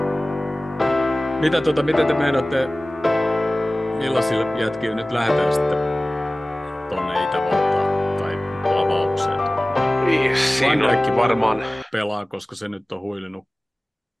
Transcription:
0.00 0.77 G1 medium
0.00 0.77 G2 medium
0.00 0.61 D4 medium
0.00 0.61 F4 medium
0.00 0.62 G4 medium
0.00 0.62 B4 medium
0.80 1.89 C2 medium
0.80 1.89 C3 medium
0.80 1.73 E4 medium
0.80 1.73 G4 medium
0.80 1.73 C5 medium
0.80 1.74 E5 medium
1.93 3.01 E2 medium
1.93 3.02 E3 medium
1.93 2.85 F4 medium
1.93 2.85 G#4 medium
1.93 2.86 D5 medium
1.93 2.86 E5 medium
3.04 5.25 A1 medium
3.04 5.25 A2 medium
3.04 3.97 E4 medium
3.04 3.97 A4 medium
3.04 3.97 C5 medium
3.04 3.98 E5 loud
4.15 5.08 E4 medium
4.15 5.09 A4 medium
4.15 5.09 C5 medium
4.15 5.10 E5 medium
5.28 7.49 D2 medium
5.28 7.49 D3 medium
5.28 6.21 F#4 medium
5.28 6.21 A4 medium
5.28 6.21 C5 medium
5.28 6.22 D5 loud
6.96 7.15 E5 medium
6.96 7.14 C6 medium
7.15 7.34 C5 medium
7.15 7.33 A5 medium
7.34 7.50 A4 medium
7.34 7.69 F#5 medium
7.51 9.72 G1 medium
7.51 9.72 G2 medium
7.51 8.44 G4 medium
7.51 7.59 A4 medium
7.51 8.45 D5 medium
7.51 8.45 G5 loud
7.58 8.48 B4 medium
8.64 9.56 G4 medium
8.64 8.71 A#4 soft
8.64 9.02 D5 medium
8.64 9.03 G5 medium
8.71 9.60 B4 medium
9.20 9.38 G5 medium
9.20 9.38 E6 medium
9.39 9.57 F5 soft
9.39 9.57 D6 medium
9.57 9.93 D5 soft
9.57 9.93 B5 medium
9.75 11.82 C2 medium
9.75 11.82 C3 medium
9.75 10.68 G4 medium
9.75 10.68 C5 medium
9.75 10.69 E5 medium
9.75 10.69 G5 medium
10.88 11.80 G4 medium
10.88 11.80 C5 medium
10.88 11.81 E5 medium
10.88 11.81 G5 medium

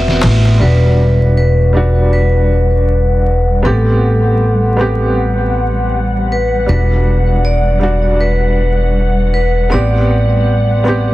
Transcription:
0.00 0.19 E1 loud
0.00 0.63 B3 medium
0.00 0.63 C4 medium
0.00 0.58 F#4 medium
0.00 0.63 G4 loud
0.00 0.63 E5 loud
0.08 snare soft
0.08 darbuka tek soft
0.22 0.57 A1 medium
0.22 snare soft
0.22 ride medium
0.22 darbuka tek medium
0.45 darbuka tek soft
0.58 3.62 E1 medium
0.58 1.70 G3 medium
0.58 11.14 G3 medium
0.58 1.71 D4 medium
0.58 1.36 B4 medium
0.58 11.14 F#5 medium
0.62 1.72 F#4 medium
1.37 2.09 B4 medium
1.73 3.60 G3 medium
1.73 3.61 D4 medium
1.73 3.62 F#4 medium
2.13 3.69 B4 medium
3.62 6.65 A1 medium
3.62 4.74 B3 medium
3.62 4.75 C4 medium
3.62 4.76 G4 medium
3.62 5.13 A4 medium
4.76 6.64 B3 medium
4.76 6.65 C4 medium
4.81 6.66 G4 medium
6.32 6.66 B4 medium
6.66 9.69 E1 medium
6.66 7.77 G3 medium
6.66 7.79 D4 medium
6.66 7.47 B4 medium
6.70 7.80 F#4 medium
7.45 8.23 D5 medium
7.79 9.67 G3 medium
7.79 9.68 D4 medium
7.83 9.69 F#4 medium
8.21 9.30 B4 medium
9.34 9.73 B4 medium
9.70 11.14 A1 medium
9.70 10.81 B3 medium
9.70 10.82 C4 medium
9.70 11.14 D5 medium
9.74 10.83 G4 medium
10.84 11.14 B3 medium
10.84 11.14 C4 medium
10.88 11.14 G4 medium

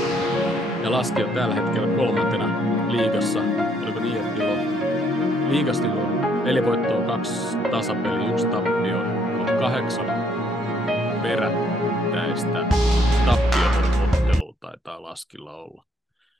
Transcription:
0.00 2.95 A#2 medium
0.00 2.95 F3 medium
0.00 2.95 G#3 medium
0.00 2.95 C#4 medium
0.00 0.84 F4 medium
0.00 6.18 F4 medium
0.00 0.31 G#4 medium
0.00 0.34 G#4 medium
0.00 1.77 A#4 medium
0.00 0.51 C5 medium
0.00 1.00 F5 medium
0.00 downlifter medium
0.15 1.36 G#5 medium
0.34 0.95 G#4 medium
0.34 1.11 C#5 medium
0.95 1.56 G#4 medium
1.16 1.35 C5 medium
1.36 1.96 G#5 medium
1.56 3.84 G#4 medium
1.56 1.76 A#4 medium
1.77 3.89 A#4 medium
1.97 2.57 G#5 medium
2.17 2.55 A#4 medium
2.57 4.07 G#5 medium
2.98 6.19 C#3 medium
2.98 6.19 F#3 medium
2.98 9.43 A#3 medium
2.98 3.58 D#4 loud
2.98 9.43 D#4 medium
2.98 3.55 C#5 medium
3.18 5.00 F4 medium
3.38 4.60 D#5 medium
3.58 4.19 D#4 medium
3.58 4.36 F5 medium
4.20 4.80 D#4 medium
4.40 4.59 D#5 medium
4.60 5.20 D#5 medium
4.80 7.51 D#4 medium
4.80 5.00 C#5 medium
5.01 6.29 F4 medium
5.21 5.82 D#5 medium
5.82 7.60 D#5 medium
6.22 12.67 A#2 medium
6.22 9.44 F#3 medium
6.22 6.83 F#4 medium
6.22 12.67 G#4 medium
6.22 6.80 G#4 medium
6.43 8.25 A#4 medium
6.63 7.84 F#5 medium
6.83 7.44 F#4 medium
6.83 7.60 C#5 medium
7.44 8.05 F#4 medium
7.65 7.84 C5 medium
7.85 8.45 F#5 medium
8.05 9.53 F#4 medium
8.05 8.24 A#4 medium
8.25 10.38 A#4 medium
8.45 9.06 F#5 medium
8.65 9.04 A#4 medium
9.06 9.53 F#5 medium
9.47 12.68 F3 medium
9.47 12.68 G#3 medium
9.47 12.68 C#4 medium
9.47 10.07 F4 loud
9.47 10.04 C#5 loud
9.67 10.98 C6 medium
9.87 11.09 F5 medium
10.07 10.68 F4 medium
10.07 10.85 F5 medium
10.68 11.29 F4 loud
10.88 11.07 D#5 medium
11.09 11.69 F5 medium
11.29 13.81 F4 medium
11.29 11.49 C#5 medium
11.50 13.48 C5 medium
11.70 12.30 F5 medium
12.30 13.97 F5 medium
12.71 13.29 A#1 loud
12.71 14.41 C#3 medium
12.71 14.41 F3 medium
12.71 14.41 G#3 medium
12.71 14.41 A#3 medium
12.71 14.41 F4 medium
12.71 13.28 G#4 loud
12.71 kick loud
12.71 closed hi-hat medium
12.71 downlifter medium
12.91 closed hi-hat medium
13.12 closed hi-hat medium
13.31 14.10 A#1 loud
13.31 14.09 C#5 medium
13.31 kick medium
13.31 closed hi-hat medium
13.52 clap loud
13.52 closed hi-hat medium
13.73 closed hi-hat medium
13.83 cross-stick loud
13.93 closed hi-hat medium
14.13 14.32 A#1 loud
14.13 14.32 C5 medium
14.13 kick loud
14.13 closed hi-hat medium
14.33 14.41 A#1 loud
14.33 kick loud
14.33 closed hi-hat medium

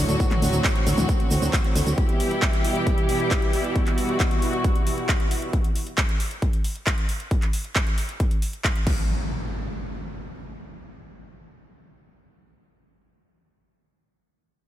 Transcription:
0.00 1.94 A2 medium
0.00 1.94 D3 medium
0.00 1.94 F#3 medium
0.00 0.18 D4 medium
0.00 1.94 F#4 medium
0.09 0.16 D2 medium
0.09 closed hi-hat soft
0.09 shaker medium
0.20 1.96 C4 medium
0.20 kick loud
0.20 closed hi-hat medium
0.20 shaker soft
0.31 clap soft
0.31 closed hi-hat soft
0.31 mid tom medium
0.42 0.49 D2 medium
0.42 open hi-hat loud
0.42 shaker medium
0.53 0.60 D2 medium
0.53 closed hi-hat soft
0.53 shaker medium
0.64 kick loud
0.64 clap loud
0.64 closed hi-hat medium
0.64 shaker soft
0.76 closed hi-hat soft
0.87 0.94 D2 loud
0.87 open hi-hat loud
0.87 shaker medium
0.98 1.05 D2 medium
0.98 closed hi-hat soft
0.98 mid tom medium
0.98 shaker medium
1.09 kick loud
1.09 closed hi-hat medium
1.09 shaker soft
1.20 closed hi-hat soft
1.31 1.38 D2 medium
1.31 open hi-hat loud
1.31 shaker loud
1.42 1.49 D2 medium
1.42 closed hi-hat soft
1.42 shaker medium
1.53 kick loud
1.53 clap loud
1.53 closed hi-hat medium
1.53 shaker soft
1.64 closed hi-hat soft
1.76 1.83 D2 medium
1.76 open hi-hat loud
1.76 shaker medium
1.87 1.94 D2 medium
1.87 closed hi-hat soft
1.87 shaker medium
1.98 5.50 B2 medium
1.98 5.50 E3 medium
1.98 5.50 G3 medium
1.98 5.50 E4 medium
1.98 3.74 G4 medium
1.98 kick loud
1.98 closed hi-hat medium
2.09 closed hi-hat soft
2.20 open hi-hat loud
2.31 closed hi-hat soft
2.42 kick loud
2.42 clap loud
2.42 closed hi-hat medium
2.53 closed hi-hat soft
2.64 open hi-hat medium
2.76 closed hi-hat soft
2.87 kick loud
2.87 closed hi-hat medium
2.98 closed hi-hat soft
3.09 open hi-hat loud
3.20 closed hi-hat soft
3.31 kick loud
3.31 clap loud
3.31 closed hi-hat medium
3.42 closed hi-hat soft
3.53 open hi-hat loud
3.64 closed hi-hat soft
3.76 5.52 F#4 medium
3.76 kick loud
3.76 closed hi-hat medium
3.87 clap soft
3.87 closed hi-hat soft
3.98 open hi-hat medium
4.09 closed hi-hat soft
4.20 kick loud
4.20 clap loud
4.20 closed hi-hat medium
4.31 closed hi-hat soft
4.42 open hi-hat medium
4.53 closed hi-hat soft
4.64 kick loud
4.64 closed hi-hat medium
4.76 closed hi-hat soft
4.87 open hi-hat medium
4.98 closed hi-hat soft
5.09 kick loud
5.09 clap loud
5.09 closed hi-hat medium
5.20 closed hi-hat soft
5.31 open hi-hat loud
5.42 closed hi-hat soft
5.53 kick loud
5.53 closed hi-hat medium
5.64 closed hi-hat soft
5.76 open hi-hat medium
5.87 closed hi-hat soft
5.98 kick loud
5.98 clap loud
5.98 closed hi-hat medium
6.09 closed hi-hat soft
6.20 open hi-hat medium
6.31 closed hi-hat soft
6.42 kick loud
6.42 closed hi-hat medium
6.53 closed hi-hat soft
6.64 open hi-hat medium
6.76 closed hi-hat soft
6.87 kick loud
6.87 clap loud
6.87 closed hi-hat medium
6.98 closed hi-hat soft
7.09 open hi-hat medium
7.20 closed hi-hat soft
7.31 kick loud
7.31 closed hi-hat medium
7.42 clap soft
7.42 closed hi-hat soft
7.53 open hi-hat medium
7.64 closed hi-hat soft
7.76 kick loud
7.76 clap loud
7.76 closed hi-hat medium
7.87 closed hi-hat soft
7.98 open hi-hat medium
8.09 closed hi-hat soft
8.20 kick loud
8.20 closed hi-hat medium
8.31 closed hi-hat soft
8.42 open hi-hat medium
8.53 closed hi-hat soft
8.64 kick loud
8.64 clap loud
8.64 closed hi-hat medium
8.76 closed hi-hat soft
8.87 kick loud
8.87 crash medium
8.87 impact medium

